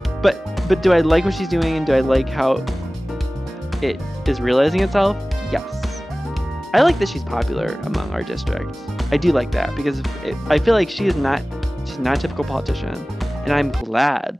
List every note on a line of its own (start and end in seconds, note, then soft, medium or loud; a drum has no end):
0.04 0.27 G#1 loud
0.04 6.32 D#3 medium
0.04 2.13 G#3 medium
0.04 0.29 A#3 medium
0.04 12.64 A#3 medium
0.04 0.62 C4 medium
0.04 6.32 C4 medium
0.04 0.30 C4 medium
0.04 0.62 D#4 medium
0.04 2.13 G4 medium
0.04 0.62 G4 medium
0.04 0.30 G4 medium
0.04 0.62 A#4 medium
0.04 1.12 D#5 loud
0.04 kick loud
0.04 closed hi-hat medium
0.31 0.43 D#3 medium
0.31 0.43 C4 medium
0.31 0.43 G4 medium
0.31 muted clean electric guitar stroke soft
0.31 closed hi-hat medium
0.45 0.55 G#2 medium
0.45 0.55 G3 medium
0.45 0.56 A#3 medium
0.45 0.56 C4 medium
0.45 0.55 D#4 medium
0.45 0.58 G#4 medium
0.45 0.55 A#4 medium
0.45 closed hi-hat soft
0.57 0.79 A#1 medium
0.57 muted clean electric guitar stroke soft
0.57 kick loud
0.57 snare loud
0.57 clap loud
0.71 0.82 D#3 medium
0.71 0.82 A#3 medium
0.71 0.83 C4 medium
0.71 0.82 C4 medium
0.71 0.83 G4 medium
0.71 0.82 G#4 medium
0.71 closed hi-hat soft
0.83 1.05 G#1 medium
0.83 0.96 G3 medium
0.83 1.60 C4 medium
0.83 1.60 D#4 medium
0.83 0.96 D#4 medium
0.83 1.60 G4 medium
0.83 0.96 A#4 medium
0.83 1.60 A#4 loud
0.83 muted clean electric guitar stroke medium
0.83 closed hi-hat medium
0.98 muted clean electric guitar stroke soft
0.98 closed hi-hat soft
1.09 1.31 G3 loud
1.09 1.31 D#4 loud
1.09 1.31 C5 loud
1.09 1.36 G5 loud
1.09 muted clean electric guitar stroke soft
1.09 kick loud
1.09 closed hi-hat loud
1.24 1.34 G#1 medium
1.24 muted clean electric guitar stroke soft
1.35 1.55 A#3 medium
1.35 1.51 C4 medium
1.35 1.49 G4 medium
1.35 2.06 G5 loud
1.35 closed hi-hat medium
1.51 1.61 C2 medium
1.51 muted clean electric guitar stroke soft
1.51 closed hi-hat medium
1.62 1.84 G3 loud
1.62 1.84 D#4 loud
1.62 1.84 A#4 loud
1.62 muted clean electric guitar stroke soft
1.62 kick loud
1.62 snare loud
1.62 clap loud
1.77 muted clean electric guitar stroke soft
1.88 2.11 B1 medium
1.88 2.04 A#3 medium
1.88 2.03 C4 loud
1.88 2.02 G4 medium
1.88 open hi-hat medium
2.03 2.14 A#3 medium
2.03 2.12 C4 medium
2.03 2.16 C4 medium
2.03 2.12 D#4 medium
2.03 2.16 G4 medium
2.03 2.12 G4 medium
2.03 2.12 A#4 medium
2.03 2.83 D#5 medium
2.03 closed hi-hat soft
2.15 2.37 C2 loud
2.15 2.40 F3 medium
2.15 2.40 A#3 loud
2.15 2.44 D4 medium
2.15 2.44 D#4 medium
2.15 2.40 D#4 medium
2.15 4.24 F4 medium
2.15 2.44 F4 medium
2.15 2.44 A#4 medium
2.15 kick loud
2.15 closed hi-hat medium
2.30 closed hi-hat soft
2.42 closed hi-hat medium
2.56 2.66 C3 medium
2.56 2.66 F3 medium
2.56 2.67 A#3 medium
2.56 2.93 D4 medium
2.56 2.93 D#4 medium
2.56 2.68 F4 medium
2.56 2.93 F4 medium
2.56 2.93 A#4 medium
2.56 closed hi-hat soft
2.68 2.90 F2 medium
2.68 kick loud
2.68 snare loud
2.68 clap medium
2.82 2.93 F3 medium
2.82 2.93 A#3 loud
2.82 2.94 D#4 medium
2.82 closed hi-hat soft
2.94 3.16 A#1 loud
2.94 closed hi-hat medium
3.09 3.84 D4 medium
3.09 3.85 D#4 medium
3.09 3.85 F4 medium
3.09 3.85 A#4 loud
3.09 muted clean electric guitar stroke medium
3.09 closed hi-hat soft
3.20 muted clean electric guitar stroke soft
3.20 kick loud
3.20 closed hi-hat loud
3.34 3.45 C2 medium
3.34 muted clean electric guitar stroke soft
3.34 closed hi-hat soft
3.46 3.66 F3 medium
3.46 3.62 A#3 medium
3.46 3.60 D#4 loud
3.46 closed hi-hat medium
3.61 3.73 D#2 medium
3.61 muted clean electric guitar stroke soft
3.61 closed hi-hat medium
3.73 3.95 F2 medium
3.73 3.87 F5 medium
3.73 muted clean electric guitar stroke medium
3.73 kick loud
3.73 snare loud
3.73 clap loud
3.88 3.99 D#5 medium
3.88 muted clean electric guitar stroke soft
3.99 4.21 G1 medium
3.99 4.15 F3 medium
3.99 4.14 A#3 loud
3.99 4.13 D#4 loud
3.99 4.14 D5 medium
3.99 open hi-hat medium
4.14 4.28 F3 medium
4.14 4.24 A#3 medium
4.14 4.26 D#4 medium
4.14 4.39 C5 medium
4.14 closed hi-hat soft
4.25 4.48 G#1 loud
4.25 6.34 G#3 medium
4.25 4.50 A#3 medium
4.25 4.83 C4 medium
4.25 4.50 C4 medium
4.25 4.83 D#4 medium
4.25 8.43 G4 medium
4.25 4.84 G4 medium
4.25 4.51 G4 medium
4.25 4.84 A#4 medium
4.25 4.69 G5 loud
4.25 kick loud
4.25 closed hi-hat medium
4.41 closed hi-hat soft
4.52 4.64 D#3 medium
4.52 4.64 C4 medium
4.52 4.64 G4 medium
4.52 muted clean electric guitar stroke soft
4.52 closed hi-hat medium
4.66 4.76 G#2 loud
4.66 4.77 G3 medium
4.66 4.77 A#3 soft
4.66 4.77 C4 medium
4.66 4.77 D#4 medium
4.66 4.79 G#4 medium
4.66 4.77 A#4 medium
4.66 5.07 F5 loud
4.66 closed hi-hat medium
4.78 5.00 A#1 medium
4.78 muted clean electric guitar stroke soft
4.78 kick loud
4.78 snare loud
4.78 clap medium
4.93 5.03 D#3 medium
4.93 5.03 A#3 medium
4.93 5.03 C4 medium
4.93 5.04 C4 medium
4.93 5.04 G4 medium
4.93 5.03 G#4 medium
5.04 5.27 G#1 medium
5.04 5.17 G3 medium
5.04 5.81 C4 medium
5.04 5.17 D#4 medium
5.04 5.81 D#4 medium
5.04 5.81 G4 medium
5.04 5.17 A#4 medium
5.04 5.81 A#4 medium
5.04 6.10 D#5 loud
5.04 muted clean electric guitar stroke soft
5.04 closed hi-hat medium
5.19 muted clean electric guitar stroke soft
5.19 closed hi-hat soft
5.31 5.52 G3 loud
5.31 5.52 D#4 loud
5.31 5.52 C5 loud
5.31 muted clean electric guitar stroke soft
5.31 kick loud
5.31 closed hi-hat medium
5.46 5.56 G#1 medium
5.46 muted clean electric guitar stroke soft
5.46 closed hi-hat soft
5.57 5.76 A#3 medium
5.57 5.72 C4 medium
5.57 5.71 G4 loud
5.57 closed hi-hat medium
5.72 5.82 C2 loud
5.72 muted clean electric guitar stroke soft
5.72 closed hi-hat soft
5.84 6.05 G3 loud
5.84 6.05 D#4 loud
5.84 6.05 A#4 loud
5.84 kick loud
5.84 snare loud
5.84 clap medium
5.98 muted clean electric guitar stroke medium
6.09 6.32 D2 medium
6.09 6.24 A#3 medium
6.09 6.24 C4 medium
6.09 6.23 G4 loud
6.09 6.24 G5 medium
6.09 open hi-hat medium
6.24 6.34 A#3 soft
6.24 6.33 C4 medium
6.24 6.36 C4 medium
6.24 6.33 D#4 medium
6.24 6.37 G4 medium
6.24 6.33 G4 medium
6.24 6.33 A#4 medium
6.24 7.27 A#5 loud
6.24 closed hi-hat soft
6.36 6.58 D#2 loud
6.36 12.64 D#3 medium
6.36 8.45 G3 medium
6.36 6.61 A#3 medium
6.36 6.65 D4 medium
6.36 8.45 D4 medium
6.36 6.61 D4 medium
6.36 6.65 F4 medium
6.36 6.65 G4 medium
6.36 6.62 G4 medium
6.36 6.65 A#4 medium
6.36 kick loud
6.36 closed hi-hat medium
6.51 closed hi-hat soft
6.62 muted clean electric guitar stroke soft
6.62 closed hi-hat medium
6.77 6.87 D#3 loud
6.77 6.87 A#3 medium
6.77 7.14 D4 medium
6.77 6.88 D4 medium
6.77 7.14 F4 medium
6.77 7.14 G4 medium
6.77 6.89 A#4 medium
6.77 7.14 A#4 medium
6.77 closed hi-hat soft
6.89 7.11 A#2 loud
6.89 muted clean electric guitar stroke soft
6.89 kick loud
6.89 snare loud
6.89 clap loud
7.03 7.14 A#3 medium
7.03 7.15 D4 medium
7.03 7.15 G4 medium
7.15 7.37 D#2 medium
7.15 closed hi-hat medium
7.30 8.05 D4 medium
7.30 8.05 F4 medium
7.30 8.06 G4 medium
7.30 8.06 A#4 loud
7.30 muted clean electric guitar stroke soft
7.30 closed hi-hat soft
7.41 muted clean electric guitar stroke soft
7.41 kick loud
7.41 closed hi-hat loud
7.56 7.66 D#3 loud
7.56 muted clean electric guitar stroke soft
7.67 7.87 A#3 medium
7.67 7.82 D4 medium
7.67 7.81 G4 loud
7.67 closed hi-hat medium
7.82 7.92 D#3 medium
7.82 muted clean electric guitar stroke soft
7.82 closed hi-hat medium
7.94 8.07 D#2 loud
7.94 muted clean electric guitar stroke soft
7.94 kick loud
7.94 snare loud
7.94 clap medium
8.09 8.19 D#2 medium
8.09 muted clean electric guitar stroke soft
8.21 8.36 A#3 medium
8.21 8.35 D4 medium
8.21 8.34 G4 loud
8.21 open hi-hat medium
8.35 8.45 C2 medium
8.35 8.45 A#3 soft
8.35 8.47 D4 medium
8.35 8.47 G4 medium
8.35 closed hi-hat soft
8.46 8.69 G#1 loud
8.46 10.56 G#3 medium
8.46 8.71 A#3 medium
8.46 9.04 C4 medium
8.46 13.81 C4 medium
8.46 8.72 C4 medium
8.46 9.04 D#4 medium
8.46 9.04 G4 medium
8.46 10.56 G4 medium
8.46 8.72 G4 medium
8.46 9.04 A#4 loud
8.46 kick loud
8.46 closed hi-hat medium
8.73 8.85 D#3 medium
8.73 8.85 C4 medium
8.73 8.85 G4 medium
8.73 muted clean electric guitar stroke soft
8.73 closed hi-hat medium
8.88 8.97 G#2 loud
8.88 8.97 G3 medium
8.88 8.98 A#3 soft
8.88 8.99 C4 soft
8.88 8.97 D#4 medium
8.88 9.00 G#4 medium
8.88 8.97 A#4 medium
8.88 closed hi-hat medium
8.99 9.21 A#1 medium
8.99 muted clean electric guitar stroke soft
8.99 kick loud
8.99 snare loud
8.99 clap medium
9.14 9.24 D#3 medium
9.14 9.25 A#3 medium
9.14 9.24 C4 medium
9.14 9.25 C4 medium
9.14 9.26 G4 medium
9.14 9.24 G#4 medium
9.25 9.48 G#1 medium
9.25 9.38 G3 medium
9.25 10.02 C4 medium
9.25 10.02 D#4 medium
9.25 9.38 D#4 medium
9.25 10.02 G4 medium
9.25 10.02 A#4 medium
9.25 9.38 A#4 medium
9.25 muted clean electric guitar stroke soft
9.25 closed hi-hat medium
9.41 muted clean electric guitar stroke medium
9.41 closed hi-hat soft
9.52 9.73 G3 loud
9.52 9.73 D#4 loud
9.52 9.73 C5 loud
9.52 muted clean electric guitar stroke soft
9.52 kick loud
9.52 closed hi-hat loud
9.67 9.76 G#1 medium
9.67 muted clean electric guitar stroke soft
9.67 closed hi-hat soft
9.78 9.97 A#3 medium
9.78 9.93 C4 medium
9.78 9.92 G4 medium
9.78 closed hi-hat medium
9.93 10.03 C2 medium
9.93 muted clean electric guitar stroke soft
9.93 closed hi-hat medium
10.05 10.26 G3 loud
10.05 10.26 D#4 loud
10.05 10.26 A#4 loud
10.05 muted clean electric guitar stroke soft
10.05 kick loud
10.05 snare loud
10.05 clap medium
10.20 muted clean electric guitar stroke medium
10.20 closed hi-hat soft
10.31 10.53 B1 medium
10.31 10.46 A#3 medium
10.31 10.45 C4 loud
10.31 10.44 G4 loud
10.31 open hi-hat medium
10.45 10.57 A#3 soft
10.45 10.54 C4 medium
10.45 10.59 C4 medium
10.45 10.54 D#4 medium
10.45 10.58 G4 medium
10.45 10.54 G4 medium
10.45 10.54 A#4 loud
10.45 closed hi-hat soft
10.57 10.79 C2 medium
10.57 10.82 F3 medium
10.57 10.82 A#3 medium
10.57 10.86 D4 loud
10.57 10.86 D#4 medium
10.57 10.83 D#4 medium
10.57 10.86 F4 medium
10.57 12.66 F4 medium
10.57 10.87 A#4 loud
10.57 12.66 D5 medium
10.57 kick loud
10.57 closed hi-hat medium
10.84 muted clean electric guitar stroke soft
10.84 closed hi-hat medium
10.98 11.08 C3 medium
10.98 11.09 F3 medium
10.98 11.09 A#3 medium
10.98 11.35 D4 medium
10.98 11.35 D#4 medium
10.98 11.11 F4 medium
10.98 11.35 F4 medium
10.98 11.35 A#4 medium
10.98 closed hi-hat medium
11.10 11.32 F2 medium
11.10 kick loud
11.10 snare loud
11.10 clap medium
11.24 11.35 F3 medium
11.24 11.36 A#3 medium
11.24 11.36 D#4 medium
11.24 closed hi-hat soft
11.36 11.58 A#1 medium
11.36 muted clean electric guitar stroke soft
11.36 closed hi-hat medium
11.51 12.26 D4 medium
11.51 12.27 D#4 medium
11.51 12.27 F4 medium
11.51 12.16 A#4 medium
11.51 muted clean electric guitar stroke soft
11.51 closed hi-hat soft
11.62 muted clean electric guitar stroke soft
11.62 kick loud
11.62 closed hi-hat loud
11.77 11.87 C2 medium
11.77 muted clean electric guitar stroke medium
11.77 closed hi-hat soft
11.89 12.08 F3 medium
11.89 12.04 A#3 medium
11.89 12.02 D#4 medium
11.89 closed hi-hat medium
12.03 12.16 D#2 medium
12.03 muted clean electric guitar stroke soft
12.03 closed hi-hat medium
12.15 12.37 F2 medium
12.15 12.29 F5 medium
12.15 muted clean electric guitar stroke soft
12.15 kick loud
12.15 snare loud
12.15 clap loud
12.30 12.41 D#5 medium
12.30 muted clean electric guitar stroke soft
12.41 12.63 G1 medium
12.41 12.57 F3 loud
12.41 12.56 A#3 medium
12.41 12.55 D#4 loud
12.41 12.56 C5 medium
12.41 open hi-hat medium
12.56 12.70 F3 medium
12.56 12.66 A#3 medium
12.56 12.68 D#4 medium
12.56 12.67 A#4 medium
12.56 closed hi-hat soft
12.67 12.90 G#1 loud
12.67 13.81 D#3 medium
12.67 13.81 G#3 medium
12.67 12.92 A#3 medium
12.67 13.81 A#3 medium
12.67 13.25 C4 loud
12.67 12.93 C4 medium
12.67 13.26 D#4 medium
12.67 13.81 G4 medium
12.67 13.26 G4 medium
12.67 12.93 G4 medium
12.67 13.26 A#4 loud
12.67 kick loud
12.67 closed hi-hat medium
12.94 13.06 D#3 medium
12.94 13.06 C4 medium
12.94 13.06 G4 medium
12.94 muted clean electric guitar stroke soft
12.94 closed hi-hat medium
13.09 13.19 G#2 loud
13.09 13.19 G3 medium
13.09 13.19 A#3 medium
13.09 13.20 C4 medium
13.09 13.18 D#4 medium
13.09 13.22 G#4 medium
13.09 13.19 A#4 medium
13.09 closed hi-hat soft
13.21 13.43 A#1 medium
13.21 13.75 D#5 loud
13.21 kick loud
13.21 snare loud
13.21 clap medium
13.35 13.45 D#3 medium
13.35 13.46 A#3 medium
13.35 13.45 C4 medium
13.35 13.46 C4 medium
13.35 13.47 G4 medium
13.35 13.45 G#4 medium
13.35 closed hi-hat soft
13.46 13.69 G#1 medium
13.46 13.59 G3 medium
13.46 13.81 C4 medium
13.46 13.81 D#4 medium
13.46 13.59 D#4 medium
13.46 13.81 G4 medium
13.46 13.59 A#4 medium
13.46 13.81 A#4 medium
13.46 muted clean electric guitar stroke soft
13.46 closed hi-hat medium
13.62 muted clean electric guitar stroke medium
13.62 closed hi-hat soft
13.73 13.81 G3 loud
13.73 13.81 D#4 loud
13.73 13.81 C5 loud
13.73 13.81 G5 loud
13.73 muted clean electric guitar stroke soft
13.73 kick loud
13.73 closed hi-hat medium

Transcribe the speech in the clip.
but but do I like what she's doing, and do I like how it is realizing itself? Yes, I like that she's popular among our districts. I do like that because it, I feel like she is not she's not a typical politician, and I'm glad